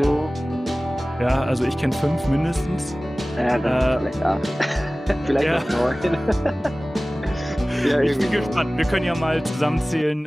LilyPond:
<<
  \new Staff \with { instrumentName = "Steel-string acoustic guitar" } { \time 4/4 \key d \major \tempo 4 = 96 <e b d' g'>8. <b d' g'>16 <e b d' g'>8 <e b d' g'>8 <e b d' g'>16 <b d' g'>16 <e b d' g'>16 <b d' g'>16 <e b d' g'>8 <e b d' g'>8 | <d e a d' fis'>8. <a d' fis'>16 <d e a d' fis'>8 <e a d' fis'>8 <e a d' fis'>16 <a d' fis'>16 <e a d' fis'>16 <a d' fis'>16 <d e a d' fis'>8 <e a d' fis'>8 | <d e a d' fis'>8. <a d' fis'>16 <d e a d' fis'>8 <e a d' fis'>8. <a d' fis'>16 <e a d' fis'>16 <a d' fis'>16 <d e a d' fis'>8 <e a d' fis'>8 | <b, fis b d' fis'>8. <b d' fis'>16 <b, fis b d' fis'>8 <fis b d' fis'>8 <fis b d' fis'>16 <b d' fis'>16 <fis b d' fis'>16 <b d' fis'>16 <b, fis b d' fis'>8 <fis b d' fis'>8 | }
  \new Staff \with { instrumentName = "Clean electric guitar" } { \time 4/4 \key d \major e,8 b,8 g8 e'8 d'8 e8 g8 d'8 | d8 fis8 a8 e'8 d'8 fis8 a8 d'8 | d8 fis8 a8 e'8 d'8 fis8 a8 d'8 | b,8 fis8 b8 fis'8 d'8 fis8 b8 d'8 | }
  \new Staff \with { instrumentName = "Picked electric bass" } { \clef bass \time 4/4 \key d \major e,,4 e,,8 e,,8 g,,8 e,,8 e,,8 cis,8 | d,8 d,8 d,8 d,8 d,8 d,8 d4 | d,4 d,8 d,8 fis,8 d,8 d,8 d,8 | b,,8 b,,8 b,,8 b,,8 b,,8 b,,8 b,4 | }
  \new DrumStaff \with { instrumentName = "Drums" } \drummode { \time 4/4 <hh bd>8 hh8 <hh sn>8 hh8 <hh bd>8 hh8 <hh sn>8 <hh bd>8 | <hh bd>8 hh8 <hh sn>8 hh8 <hh bd>8 hh8 <hh sn>8 <hh bd>8 | <hh bd>8 <hh sn>8 <hh sn>8 hh8 <hh bd>8 hh8 <hh sn>8 <hh bd>8 | <hh bd>8 hh8 <hh sn>8 hh8 <hh bd>8 hh8 <hh sn>8 <hh bd>8 | }
>>